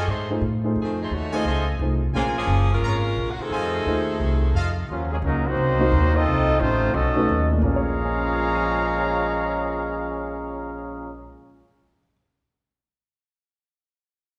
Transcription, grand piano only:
0.30 0.41 A3 medium
0.30 0.41 D#4 soft
0.30 0.42 F4 medium
0.30 0.42 G#4 medium
0.30 0.42 C5 medium
0.64 1.08 A3 medium
0.64 1.09 D#4 medium
0.64 1.09 F4 medium
0.64 1.09 G#4 medium
0.64 1.09 C5 medium
1.33 1.44 A3 medium
1.33 1.44 D#4 medium
1.33 1.44 F4 medium
1.33 1.45 G#4 medium
1.33 1.45 C5 medium
1.80 1.99 A3 soft
1.80 2.00 D#4 soft
1.80 2.00 F4 soft
1.80 2.00 G#4 soft
1.80 2.00 C5 medium
2.15 3.10 A#3 medium
2.15 3.10 C#4 soft
2.15 3.10 F4 medium
2.15 3.10 G#4 medium
2.15 3.10 C5 medium
3.86 4.37 A3 medium
3.86 4.37 D#4 medium
3.86 4.38 F4 medium
3.86 4.38 C5 medium
5.79 6.23 A#3 medium
5.79 6.24 C4 medium
5.79 6.24 D#4 medium
5.79 6.24 F#4 medium
5.79 6.25 C5 medium
7.15 7.60 A3 medium
7.15 7.60 C#4 medium
7.15 7.61 D#4 medium
7.15 7.61 F#4 medium
7.15 7.61 B4 medium
7.51 11.20 A#2 medium
7.58 11.26 A#3 medium
7.64 11.33 C#4 medium
7.70 11.38 G#4 medium
7.76 11.45 C#5 medium
7.99 11.63 D#5 soft
8.05 11.70 G#5 soft
8.14 11.78 C6 soft
8.23 11.88 D#6 soft
8.33 11.97 G#6 soft
8.44 12.06 C7 soft
8.55 12.12 D#7 soft

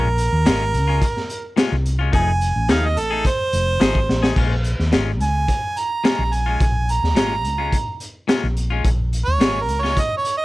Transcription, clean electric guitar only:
0.46 0.63 A#2 medium
0.46 0.63 G#3 medium
0.46 0.63 C#4 medium
0.46 0.64 F4 medium
0.88 1.05 G#3 soft
0.88 1.05 C#4 medium
0.88 1.04 F4 medium
1.57 1.74 A#2 medium
1.57 1.75 G#3 medium
1.57 1.75 C#4 medium
1.57 1.75 F4 loud
1.99 2.12 G#3 soft
1.99 2.13 C#4 soft
1.99 2.13 F4 medium
2.12 2.30 F3 medium
2.12 2.30 A3 medium
2.12 2.31 D#4 medium
2.12 2.31 G#4 medium
2.69 2.86 F3 medium
2.69 2.87 A3 medium
2.69 2.87 D#4 medium
2.69 2.87 G#4 medium
3.11 3.29 A3 soft
3.11 3.28 D#4 soft
3.11 3.28 G#4 medium
3.80 3.98 F3 medium
3.80 3.98 A3 medium
3.80 3.99 D#4 medium
3.80 3.99 G#4 medium
4.23 4.36 A3 soft
4.23 4.37 D#4 medium
4.23 4.37 G#4 medium
4.36 4.54 A#2 medium
4.36 4.54 G#3 medium
4.36 4.54 C#4 medium
4.36 4.55 F4 medium
4.92 5.10 A#2 medium
4.92 5.10 G#3 medium
4.92 5.10 C#4 medium
4.92 5.11 F4 medium
6.04 6.22 A#2 medium
6.04 6.22 G#3 medium
6.04 6.22 C#4 medium
6.04 6.23 F4 medium
6.46 6.65 G#3 soft
6.46 6.64 C#4 soft
6.46 6.63 F4 soft
7.15 7.33 A#2 medium
7.15 7.34 G#3 medium
7.15 7.34 C#4 medium
7.15 7.34 F4 medium
7.58 7.77 G#3 soft
7.58 7.76 C#4 soft
7.58 7.75 F4 soft
8.28 8.46 A#2 medium
8.28 8.46 G#3 medium
8.28 8.46 C#4 medium
8.28 8.46 F4 loud
8.70 8.89 G#3 medium
8.70 8.88 C#4 medium
8.70 8.87 F4 medium
9.40 9.58 A#2 medium
9.40 9.58 G#3 medium
9.40 9.58 C#4 medium
9.40 9.59 F4 medium
9.83 10.01 G#3 soft
9.83 10.00 C#4 soft
9.83 10.00 F4 medium

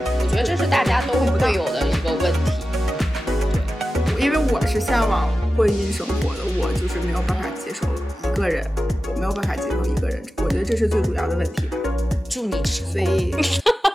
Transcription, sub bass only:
0.06 0.34 B1 loud
0.47 0.74 F#2 loud
0.86 1.04 C#2 loud
1.13 1.59 D#2 loud
1.81 2.08 A#1 loud
2.20 2.48 D#2 medium
2.61 2.88 A#1 loud
3.00 3.19 A#1 loud
3.27 3.73 G#1 loud
3.95 4.22 D#2 medium
4.34 4.53 G#1 loud
4.61 4.71 A#1 loud
4.75 4.84 F2 loud
4.88 5.12 G#1 medium
5.15 5.39 A#1 medium
5.42 5.66 D2 medium
5.68 5.96 D#2 loud
6.09 6.27 C#2 loud
6.36 7.35 A#1 medium
7.83 8.10 C#2 loud
8.24 8.42 A#1 loud
8.50 9.32 G#1 medium
9.70 10.16 B1 loud
10.38 10.56 F#1 loud
10.65 11.46 D#2 loud
11.84 12.30 A#1 loud
12.52 12.70 G#1 loud
12.79 13.61 F2 medium

